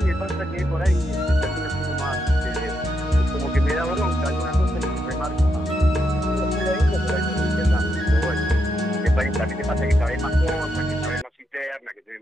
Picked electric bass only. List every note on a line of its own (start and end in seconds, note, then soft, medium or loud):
0.01 0.23 F#2 medium
0.29 0.51 E2 medium
0.57 0.80 C#2 medium
0.85 1.19 B1 loud
1.29 1.40 A#1 medium
1.43 1.65 G#1 medium
1.71 2.16 F#1 medium
2.27 2.73 A#1 medium
2.84 3.06 A#1 medium
3.12 3.46 B1 loud
3.55 3.66 B1 medium
3.69 3.91 A#1 medium
3.97 4.42 D#2 medium
4.54 4.99 B1 loud
5.10 5.33 A#1 medium
5.38 5.72 E2 loud
5.81 5.92 D#2 medium
5.95 6.17 C#2 medium
6.23 6.68 B1 loud
6.80 7.25 D#2 loud
7.36 7.59 D#2 medium
7.64 7.98 E2 loud
8.07 8.18 E2 medium
8.21 8.44 D#2 medium
8.50 8.95 G#2 medium
9.07 9.29 E2 medium
9.33 9.45 D#2 medium
9.62 9.73 B1 medium
9.77 9.88 D#2 medium
9.90 10.24 B1 loud
10.33 10.44 A#1 medium
10.46 10.69 G#1 medium
10.74 11.20 F#1 medium